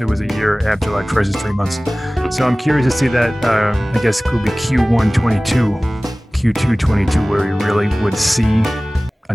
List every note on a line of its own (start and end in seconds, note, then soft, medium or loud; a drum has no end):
0.00 0.40 B3 medium
0.00 0.37 G4 medium
0.00 0.37 D5 medium
0.08 0.17 D2 medium
0.08 kick medium
0.08 closed hi-hat medium
0.19 0.32 B1 medium
0.29 0.56 G1 medium
0.29 0.43 D4 medium
0.29 0.43 G4 medium
0.29 0.43 B4 medium
0.29 0.44 D5 medium
0.29 finger snap loud
0.29 snare loud
0.29 closed hi-hat medium
0.60 0.78 G#1 medium
0.60 kick loud
0.60 snare soft
0.60 closed hi-hat medium
0.71 closed hi-hat soft
0.81 1.08 A1 medium
0.81 1.21 A2 medium
0.81 1.61 A2 medium
0.81 0.89 B3 medium
0.81 1.41 A4 medium
0.81 1.42 E5 medium
0.81 kick loud
0.81 snare loud
0.81 closed hi-hat medium
0.88 1.44 C4 medium
1.13 1.56 C2 medium
1.13 closed hi-hat medium
1.34 1.47 E4 medium
1.34 1.48 A4 medium
1.34 1.48 C5 medium
1.34 1.48 E5 medium
1.34 1.49 D6 medium
1.34 finger snap medium
1.34 snare loud
1.34 closed hi-hat medium
1.50 1.74 C6 medium
1.64 1.82 E2 medium
1.64 1.82 C3 medium
1.64 closed hi-hat medium
1.76 2.01 A5 medium
1.76 closed hi-hat soft
1.85 1.99 A1 loud
1.85 2.66 A2 medium
1.85 2.46 D4 medium
1.85 2.26 D4 medium
1.85 2.26 F#4 medium
1.85 2.26 A4 loud
1.85 2.46 A4 medium
1.85 1.94 F5 medium
1.85 snare loud
1.85 closed hi-hat medium
1.93 2.49 F#5 medium
2.02 2.15 G1 medium
2.17 2.26 F#1 medium
2.17 2.71 F#4 medium
2.17 kick medium
2.17 closed hi-hat medium
2.29 2.37 A1 medium
2.38 2.51 B1 medium
2.38 2.52 D4 medium
2.38 2.52 F#4 medium
2.38 2.52 A4 medium
2.38 2.52 D5 medium
2.38 finger snap loud
2.38 snare medium
2.69 2.79 C2 medium
2.69 2.86 A2 medium
2.69 2.75 A4 loud
2.69 mid tom medium
2.80 2.89 D2 medium
2.80 floor tom medium
2.90 3.16 E1 loud
2.90 3.29 E2 medium
2.90 3.70 E3 medium
2.90 3.29 G3 medium
2.90 3.29 B3 medium
2.90 3.29 E4 loud
2.90 3.08 E4 medium
2.90 3.94 B4 loud
2.90 3.08 B4 medium
2.90 3.09 G5 medium
2.90 kick loud
2.90 snare loud
2.90 crash medium
3.21 3.65 G1 loud
3.21 3.79 E4 medium
3.21 3.79 B4 medium
3.21 3.79 G5 medium
3.21 closed hi-hat medium
3.32 3.41 B3 medium
3.32 3.41 E4 medium
3.32 3.41 G4 medium
3.42 3.92 B3 loud
3.42 3.57 E4 medium
3.42 3.92 E4 loud
3.42 3.92 G4 loud
3.42 3.57 G4 medium
3.42 3.57 B4 medium
3.42 3.57 E5 medium
3.42 finger snap medium
3.42 snare loud
3.42 closed hi-hat medium
3.73 4.04 B1 medium
3.73 3.90 G2 medium
3.73 kick medium
3.73 closed hi-hat medium
3.94 4.20 E4 medium
3.94 4.20 G4 medium
3.94 4.20 B4 medium
3.94 4.24 B4 medium
3.94 snare loud
3.94 closed hi-hat medium
4.25 4.35 B1 medium
4.25 4.43 E4 loud
4.25 4.42 G4 loud
4.25 4.47 B4 medium
4.25 4.43 B4 loud
4.25 kick medium
4.25 closed hi-hat medium
4.37 4.46 G1 medium
4.46 4.73 E1 medium
4.46 4.86 G3 medium
4.46 4.86 B3 medium
4.46 4.86 E4 loud
4.46 4.61 E4 medium
4.46 4.61 G4 medium
4.46 4.79 A4 medium
4.46 4.61 B4 medium
4.46 4.61 E5 medium
4.46 finger snap loud
4.46 snare loud
4.46 closed hi-hat medium
4.78 4.96 D#1 medium
4.78 5.32 G4 loud
4.78 kick loud
4.78 closed hi-hat medium
4.98 5.25 E1 loud
4.98 5.38 E2 medium
4.98 5.78 E3 medium
4.98 5.16 E4 medium
4.98 5.16 B4 medium
4.98 5.17 G5 medium
4.98 kick loud
4.98 snare loud
4.98 closed hi-hat loud
5.30 5.74 G1 medium
5.30 5.79 E4 medium
5.30 5.88 E4 medium
5.30 5.88 B4 medium
5.30 5.36 F#5 medium
5.30 closed hi-hat medium
5.38 5.91 G5 medium
5.51 5.65 E4 medium
5.51 5.66 G4 medium
5.51 5.66 B4 medium
5.51 5.66 E5 medium
5.51 finger snap medium
5.51 snare loud
5.51 closed hi-hat medium
5.82 6.13 B1 medium
5.82 5.99 A2 medium
5.82 kick medium
5.82 closed hi-hat medium
6.03 snare loud
6.03 closed hi-hat medium
6.34 6.43 B1 medium
6.34 kick medium
6.34 closed hi-hat medium
6.45 6.54 G1 medium
6.55 6.82 E1 medium
6.55 6.69 E4 medium
6.55 6.70 G4 medium
6.55 6.70 B4 medium
6.55 6.70 E5 medium
6.55 finger snap loud
6.55 snare loud
6.55 closed hi-hat medium
6.86 7.04 C#2 medium
6.86 7.04 G2 medium
6.86 kick loud
6.86 snare soft
6.86 closed hi-hat medium
7.07 7.47 D2 medium
7.07 7.34 D2 loud
7.07 7.87 D3 medium
7.07 7.46 F#3 loud
7.07 7.46 A3 loud
7.07 7.25 D4 medium
7.07 7.46 E4 loud
7.07 7.25 A4 medium
7.07 9.09 A4 medium
7.07 7.25 F#5 loud
7.07 9.09 A5 medium
7.07 kick loud
7.07 snare loud
7.07 closed hi-hat loud
7.39 7.82 F#2 medium
7.39 7.96 D4 medium
7.39 7.96 A4 medium
7.39 7.97 F#5 medium
7.39 closed hi-hat medium
7.50 7.58 A3 medium
7.50 7.58 D4 medium
7.50 7.58 F#4 medium
7.60 8.09 A3 loud
7.60 8.09 D4 loud
7.60 7.74 D4 medium
7.60 8.09 F#4 loud
7.60 7.74 F#4 medium
7.60 7.74 A4 medium
7.60 7.74 D5 loud
7.60 finger snap medium
7.60 snare loud
7.60 closed hi-hat loud
7.91 8.08 F#2 medium
7.91 8.22 A2 medium
7.91 kick loud
7.91 closed hi-hat medium
8.11 8.37 D4 medium
8.11 8.37 F#4 medium
8.11 8.37 A4 loud
8.11 snare loud
8.11 closed hi-hat medium
8.43 8.52 A2 loud
8.43 8.60 A3 loud
8.43 8.60 C4 loud
8.43 8.60 E4 loud
8.43 kick medium
8.43 closed hi-hat medium
8.54 8.64 F#2 loud
8.64 8.90 D2 medium
8.64 9.04 A3 medium
8.64 8.78 D4 medium
8.64 9.03 D4 loud
8.64 8.78 F#4 medium
8.64 9.04 F#4 loud
8.64 8.78 A4 medium
8.64 8.79 D5 medium
8.64 finger snap medium
8.64 snare loud
8.64 closed hi-hat medium
8.95 9.09 B1 medium
8.95 kick medium
8.95 snare soft
8.95 closed hi-hat medium